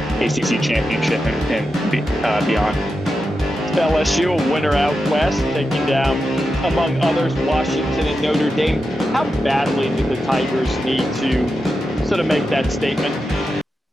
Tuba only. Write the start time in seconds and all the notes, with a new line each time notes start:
0.09 D1
0.26 D1
0.40 F1
0.58 D1
0.75 D1
0.92 D#1
1.24 D1
1.41 D1
1.58 D1
1.76 F1
1.92 D1
2.07 D1
2.24 D#1
2.41 D#1
2.56 D1
2.73 G1
2.91 G1
3.08 A#1
3.24 G1
3.39 G1
3.57 G#1
3.89 G1
4.05 G1
4.22 G1
4.38 A#1
4.56 G1
4.71 G1
4.90 G#1
5.22 G1
5.38 C2
5.55 C2
5.71 D2
5.87 C2
6.04 C2
6.20 C2
6.69 C2
6.86 C2
7.02 D2
7.19 C2
7.35 C2
7.51 C2
7.67 C2
7.85 C2
8.01 D1
8.17 D1
8.35 D1
8.51 D1
8.67 D1
8.84 D1
9.00 D1
9.16 D1
9.33 D1
9.48 D1
9.65 D1
9.81 F1
9.99 D1
10.15 E1
10.31 D#1
10.48 D#1
10.65 D1
10.82 D1
10.99 D1
11.16 D1
11.32 D1
11.48 D1
11.64 D1
11.81 D1
11.97 D1
12.15 D1
12.30 D1
12.47 F1
12.64 D1
12.80 D1
12.96 D#1
13.30 G1
13.46 G1